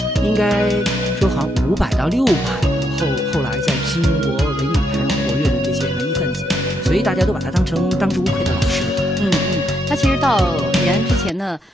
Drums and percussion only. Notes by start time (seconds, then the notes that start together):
0.00 closed hi-hat
0.16 kick, closed hi-hat
0.35 closed hi-hat
0.51 closed hi-hat
0.70 closed hi-hat
0.86 snare, closed hi-hat
1.06 closed hi-hat
1.21 kick, closed hi-hat
1.41 closed hi-hat
1.56 kick, closed hi-hat
1.77 closed hi-hat
1.92 kick, closed hi-hat
2.11 closed hi-hat
2.27 snare, closed hi-hat
2.47 closed hi-hat
2.63 kick, closed hi-hat
2.82 closed hi-hat
2.98 closed hi-hat
3.17 closed hi-hat
3.33 closed hi-hat
3.53 closed hi-hat
3.68 snare, closed hi-hat
3.88 closed hi-hat
4.04 kick, closed hi-hat
4.23 closed hi-hat
4.39 kick, closed hi-hat
4.59 closed hi-hat
4.74 kick, closed hi-hat
4.94 closed hi-hat
5.10 snare, closed hi-hat
5.29 closed hi-hat
5.45 kick, closed hi-hat
5.64 closed hi-hat
5.81 closed hi-hat
6.00 closed hi-hat
6.15 closed hi-hat
6.35 closed hi-hat
6.50 snare, closed hi-hat
6.70 closed hi-hat
6.86 kick, closed hi-hat
7.05 closed hi-hat
7.21 kick, closed hi-hat
7.41 closed hi-hat
7.56 kick, closed hi-hat
7.76 closed hi-hat
7.91 closed hi-hat, high tom
8.10 closed hi-hat, mid tom
8.26 closed hi-hat, mid tom
8.46 closed hi-hat, floor tom
8.62 kick, closed hi-hat, crash
8.81 closed hi-hat
8.97 closed hi-hat
9.17 closed hi-hat
9.32 snare, closed hi-hat
9.53 closed hi-hat
9.68 closed hi-hat
9.87 closed hi-hat
10.03 kick, closed hi-hat
10.23 closed hi-hat
10.39 kick, closed hi-hat
10.59 closed hi-hat
10.74 snare, closed hi-hat
10.93 closed hi-hat
11.09 kick, open hi-hat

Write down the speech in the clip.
应该说好像五百到六百个后后来在新中国文艺舞台上活跃的这些文艺分子，所以大家都把他当成当之无愧的老师。嗯嗯，他其实到延安之前呢，